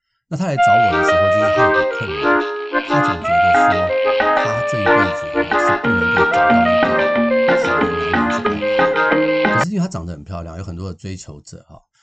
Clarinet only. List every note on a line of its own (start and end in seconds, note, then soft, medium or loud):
0.58 0.89 F5 medium
1.08 1.70 D#5 medium
1.74 1.92 C5 medium
1.91 2.07 A#4 medium
2.07 2.68 G#4 medium
3.24 3.74 F5 medium
3.72 3.88 D#5 medium
3.89 4.23 C5 medium
4.22 4.39 D#5 medium
4.37 5.52 D5 medium
5.84 5.99 A#4 medium
6.01 6.34 A#4 medium
6.32 6.65 F5 loud
6.65 6.96 D#5 medium
6.98 7.29 D5 medium
7.31 7.64 C5 medium
7.63 7.80 A#4 medium
7.78 8.29 G#4 medium
8.44 8.52 G#4 medium
8.61 8.95 C5 medium
8.94 9.12 A#4 medium
9.10 9.26 C5 medium
9.27 9.58 C5 medium
9.60 9.64 D5 medium